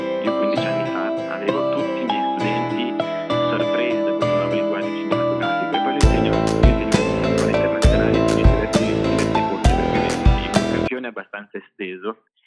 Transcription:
Already playing: E3 G3 C4 E4 C5
0.25 G3 C4 E4 D5
0.55 C3 E3 G3 C4 E4 E5
0.85 G3 C4 E4
1.17 E3 G3 C4 E4
1.48 C3 E3 G3 C4 E4 D5
1.77 E3 G3 C4 E4
1.92 C5
2.08 G3 C4 E4 G#5
2.39 E2 B2 E3 G#3 D4 E4
2.69 E3 G#3 D4 E4
3.00 E3 G#3 D4 E4 E5
3.30 E2 B2 E3 G#3 D4 E4 D5
3.60 E3 G#3 D4 E4 D5
3.90 E3 G#3 D4 E4
4.21 E2 B2 E3 G#3 D4 E4 D5
4.51 E3 G#3 D4 E4
4.81 E3 G#3 D4 E4
5.12 E2 B2 E3 G#3 D4 E4 D5
5.42 E3 G#3 D4 E4 F5
5.72 E3 G#3 D4 E4 G5
6.02 A1 A2 E3 A3 C4 E4 A4 C5 E5, kick, clap, ride, tambourine
6.33 A3 C4 E4 C5 E5, ride
6.47 clap, tambourine
6.62 E3 A3 C4 E4 C5 E5, kick, ride
6.92 A1 A2 E3 A3 C4 E4 A4 C5 E5, snare, clap, ride, tambourine
7.22 E3 A3 C4 E4 C5 E5, ride
7.26 E4
7.38 clap, tambourine
7.53 A3 C4 E4 C5 D5 E5, clap, ride
7.82 A1 A2 E3 A3 C4 E4 A4 C5 E5, kick, clap, ride, tambourine
8.12 A3 C4 E4 C5 E5, ride
8.28 clap, tambourine
8.42 E3 A3 C4 E4 C5 G5, kick, ride
8.73 A1 A2 E3 A3 C4 E4 A4 C5 E5, snare, clap, ride, tambourine
9.02 E3 A3 C4 E4 C5 E5, ride
9.19 clap, tambourine
9.33 A3 C4 E4 C5 E5 A5, clap, ride
9.64 E1 E2 B2 E3 G3 B3 E4 G4 B4 E5 G5, kick, clap, ride, tambourine
9.93 E3 G3 B3 E4 B4 G5, ride
10.10 clap, tambourine
10.24 E3 G3 B3 E4 B4 G5, kick, ride
10.54 E1 E2 B2 E3 G3 B3 E4 G4 B4 E5, snare, clap, ride, tambourine
10.84 G3

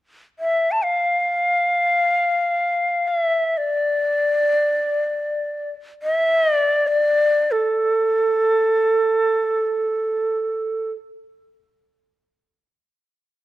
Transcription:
0.39 E5
0.71 A5
0.84 F5
3.08 F5
3.21 E5
3.57 D5
6.02 E5
6.53 D5
6.87 D5
7.51 A4

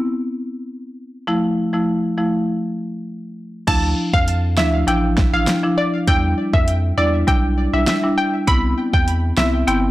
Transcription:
1.27 F3 A3 E4
1.73 F3 A3 E4
2.17 F3 A3 E4
3.67 D2 F3 D4 E4 A5, kick, closed hi-hat, crash
4.13 F2 F5, kick
4.28 closed hi-hat
4.57 D2 F3 D4 E4 E5, snare
4.87 A1 F3 D4 E4 G5, closed hi-hat
5.18 kick, snare
5.33 A1 F3 D4 E4 F5
5.47 snare, closed hi-hat
5.63 F3 D4 E4
5.78 D5
6.07 E2 G3 D4 E4 G5, kick, closed hi-hat
6.53 F2 E5, kick
6.68 closed hi-hat
6.97 E2 G3 D4 E4 D5
7.27 B1 G3 D4 E4 G5, kick, closed hi-hat
7.73 B1 G3 D4 E4 E5
7.87 E5, snare, closed hi-hat
8.03 G3 D4 E4
8.18 G5
8.47 C2 B3 C4 E4 B5, kick, closed hi-hat
8.93 E2 G5, kick
9.08 closed hi-hat
9.37 C2 B3 C4 E4 E5, snare
9.67 G1 B3 C4 E4 G5, closed hi-hat

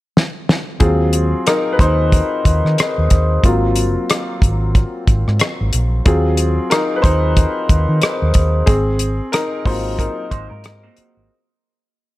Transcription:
0.17 snare
0.49 snare
0.80 D#2 F#3 C4 F4 G#4, kick, closed hi-hat
1.13 closed hi-hat
1.47 D#4 A#4, cross-stick, closed hi-hat
1.73 B4
1.79 D#2 D#4 C5, kick, cross-stick, closed hi-hat
2.12 kick, closed hi-hat
2.45 D#2, kick, closed hi-hat
2.65 D#3, cross-stick
2.78 cross-stick, closed hi-hat
2.98 D#2
3.10 D#2, kick, closed hi-hat
3.44 G#1 F#3 A#3 C4 F4, kick, closed hi-hat
3.76 closed hi-hat
4.10 cross-stick, closed hi-hat
4.42 G#1, kick, closed hi-hat
4.75 kick, closed hi-hat
5.08 G#1, kick, closed hi-hat
5.28 G#2, cross-stick
5.40 cross-stick, closed hi-hat
5.61 G#1
5.73 A#1, closed hi-hat
6.05 D#2 F#3 C4 F4 G#4, kick, closed hi-hat
6.37 closed hi-hat
6.70 D#4 A#4, cross-stick, closed hi-hat
6.96 B4
7.02 D#2 D#4 C5, kick, cross-stick, closed hi-hat
7.37 kick, closed hi-hat
7.69 D#2, kick, closed hi-hat
7.89 D#3
8.02 cross-stick, closed hi-hat
8.22 D#2
8.34 D#2, kick, closed hi-hat
8.66 G#1 C4 G#4, kick, closed hi-hat
8.99 closed hi-hat
9.32 D#4 A#4, cross-stick, closed hi-hat
9.65 G#1 F#3 A#3 C4 D#4 F4 C5, kick, open hi-hat
9.98 D#4 A#4, kick, closed hi-hat
10.31 G#1 D#4 C5, kick, closed hi-hat
10.50 G#2 A#4
10.64 cross-stick, closed hi-hat
10.83 A#3 F#4
10.97 muted fingered electric bass stroke, closed hi-hat
11.17 G#1

